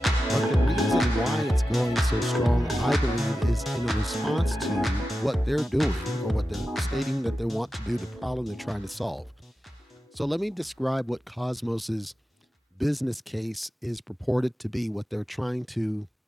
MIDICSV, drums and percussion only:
0, 0, Header, 1, 2, 480
1, 0, Start_track
1, 0, Tempo, 480000
1, 1498, Time_signature, 4, 2, 24, 8
1, 14973, End_track
2, 0, Start_track
2, 0, Title_t, "Drums"
2, 53, Note_on_c, 9, 39, 127
2, 58, Note_on_c, 9, 36, 117
2, 153, Note_off_c, 9, 39, 0
2, 158, Note_off_c, 9, 36, 0
2, 300, Note_on_c, 9, 46, 106
2, 400, Note_off_c, 9, 46, 0
2, 434, Note_on_c, 9, 37, 78
2, 534, Note_off_c, 9, 37, 0
2, 538, Note_on_c, 9, 36, 113
2, 638, Note_off_c, 9, 36, 0
2, 675, Note_on_c, 9, 37, 59
2, 775, Note_off_c, 9, 37, 0
2, 781, Note_on_c, 9, 37, 76
2, 781, Note_on_c, 9, 46, 102
2, 881, Note_off_c, 9, 37, 0
2, 881, Note_off_c, 9, 46, 0
2, 1014, Note_on_c, 9, 39, 126
2, 1018, Note_on_c, 9, 36, 116
2, 1114, Note_off_c, 9, 39, 0
2, 1118, Note_off_c, 9, 36, 0
2, 1261, Note_on_c, 9, 46, 109
2, 1361, Note_off_c, 9, 46, 0
2, 1498, Note_on_c, 9, 36, 114
2, 1598, Note_off_c, 9, 36, 0
2, 1739, Note_on_c, 9, 46, 108
2, 1839, Note_off_c, 9, 46, 0
2, 1972, Note_on_c, 9, 39, 122
2, 1979, Note_on_c, 9, 36, 113
2, 2072, Note_off_c, 9, 39, 0
2, 2079, Note_off_c, 9, 36, 0
2, 2217, Note_on_c, 9, 46, 107
2, 2317, Note_off_c, 9, 46, 0
2, 2352, Note_on_c, 9, 37, 79
2, 2452, Note_off_c, 9, 37, 0
2, 2459, Note_on_c, 9, 36, 112
2, 2559, Note_off_c, 9, 36, 0
2, 2699, Note_on_c, 9, 37, 79
2, 2699, Note_on_c, 9, 46, 111
2, 2799, Note_off_c, 9, 37, 0
2, 2799, Note_off_c, 9, 46, 0
2, 2932, Note_on_c, 9, 39, 118
2, 2940, Note_on_c, 9, 36, 118
2, 3032, Note_off_c, 9, 39, 0
2, 3040, Note_off_c, 9, 36, 0
2, 3178, Note_on_c, 9, 46, 106
2, 3278, Note_off_c, 9, 46, 0
2, 3420, Note_on_c, 9, 36, 113
2, 3520, Note_off_c, 9, 36, 0
2, 3658, Note_on_c, 9, 46, 106
2, 3758, Note_off_c, 9, 46, 0
2, 3893, Note_on_c, 9, 39, 115
2, 3900, Note_on_c, 9, 36, 110
2, 3993, Note_off_c, 9, 39, 0
2, 4000, Note_off_c, 9, 36, 0
2, 4138, Note_on_c, 9, 46, 108
2, 4238, Note_off_c, 9, 46, 0
2, 4272, Note_on_c, 9, 37, 85
2, 4372, Note_off_c, 9, 37, 0
2, 4380, Note_on_c, 9, 36, 115
2, 4480, Note_off_c, 9, 36, 0
2, 4514, Note_on_c, 9, 37, 60
2, 4614, Note_off_c, 9, 37, 0
2, 4619, Note_on_c, 9, 37, 80
2, 4619, Note_on_c, 9, 46, 103
2, 4719, Note_off_c, 9, 37, 0
2, 4719, Note_off_c, 9, 46, 0
2, 4852, Note_on_c, 9, 39, 114
2, 4859, Note_on_c, 9, 36, 117
2, 4952, Note_off_c, 9, 39, 0
2, 4959, Note_off_c, 9, 36, 0
2, 5097, Note_on_c, 9, 46, 104
2, 5197, Note_off_c, 9, 46, 0
2, 5339, Note_on_c, 9, 36, 106
2, 5439, Note_off_c, 9, 36, 0
2, 5579, Note_on_c, 9, 46, 102
2, 5679, Note_off_c, 9, 46, 0
2, 5815, Note_on_c, 9, 39, 114
2, 5819, Note_on_c, 9, 36, 112
2, 5915, Note_off_c, 9, 39, 0
2, 5919, Note_off_c, 9, 36, 0
2, 6059, Note_on_c, 9, 46, 99
2, 6159, Note_off_c, 9, 46, 0
2, 6299, Note_on_c, 9, 36, 110
2, 6399, Note_off_c, 9, 36, 0
2, 6539, Note_on_c, 9, 46, 95
2, 6639, Note_off_c, 9, 46, 0
2, 6772, Note_on_c, 9, 39, 110
2, 6778, Note_on_c, 9, 36, 116
2, 6872, Note_off_c, 9, 39, 0
2, 6878, Note_off_c, 9, 36, 0
2, 7018, Note_on_c, 9, 46, 102
2, 7118, Note_off_c, 9, 46, 0
2, 7258, Note_on_c, 9, 36, 106
2, 7358, Note_off_c, 9, 36, 0
2, 7499, Note_on_c, 9, 46, 94
2, 7599, Note_off_c, 9, 46, 0
2, 7735, Note_on_c, 9, 39, 105
2, 7740, Note_on_c, 9, 36, 109
2, 7835, Note_off_c, 9, 39, 0
2, 7840, Note_off_c, 9, 36, 0
2, 7982, Note_on_c, 9, 46, 97
2, 8082, Note_off_c, 9, 46, 0
2, 8219, Note_on_c, 9, 36, 97
2, 8319, Note_off_c, 9, 36, 0
2, 8461, Note_on_c, 9, 46, 90
2, 8561, Note_off_c, 9, 46, 0
2, 8696, Note_on_c, 9, 39, 109
2, 8700, Note_on_c, 9, 36, 107
2, 8796, Note_off_c, 9, 39, 0
2, 8800, Note_off_c, 9, 36, 0
2, 8941, Note_on_c, 9, 46, 93
2, 9041, Note_off_c, 9, 46, 0
2, 9180, Note_on_c, 9, 36, 99
2, 9280, Note_off_c, 9, 36, 0
2, 9421, Note_on_c, 9, 46, 95
2, 9521, Note_off_c, 9, 46, 0
2, 9655, Note_on_c, 9, 39, 117
2, 9660, Note_on_c, 9, 36, 98
2, 9755, Note_off_c, 9, 39, 0
2, 9760, Note_off_c, 9, 36, 0
2, 9900, Note_on_c, 9, 46, 89
2, 10000, Note_off_c, 9, 46, 0
2, 10140, Note_on_c, 9, 36, 99
2, 10240, Note_off_c, 9, 36, 0
2, 10382, Note_on_c, 9, 46, 93
2, 10482, Note_off_c, 9, 46, 0
2, 10615, Note_on_c, 9, 39, 109
2, 10620, Note_on_c, 9, 36, 102
2, 10715, Note_off_c, 9, 39, 0
2, 10720, Note_off_c, 9, 36, 0
2, 10861, Note_on_c, 9, 46, 94
2, 10961, Note_off_c, 9, 46, 0
2, 11100, Note_on_c, 9, 36, 96
2, 11200, Note_off_c, 9, 36, 0
2, 11340, Note_on_c, 9, 46, 96
2, 11440, Note_off_c, 9, 46, 0
2, 11574, Note_on_c, 9, 39, 115
2, 11580, Note_on_c, 9, 36, 103
2, 11674, Note_off_c, 9, 39, 0
2, 11680, Note_off_c, 9, 36, 0
2, 11821, Note_on_c, 9, 46, 94
2, 11921, Note_off_c, 9, 46, 0
2, 12060, Note_on_c, 9, 36, 98
2, 12160, Note_off_c, 9, 36, 0
2, 12300, Note_on_c, 9, 46, 94
2, 12400, Note_off_c, 9, 46, 0
2, 12535, Note_on_c, 9, 39, 112
2, 12539, Note_on_c, 9, 36, 104
2, 12635, Note_off_c, 9, 39, 0
2, 12639, Note_off_c, 9, 36, 0
2, 12780, Note_on_c, 9, 46, 94
2, 12880, Note_off_c, 9, 46, 0
2, 14973, End_track
0, 0, End_of_file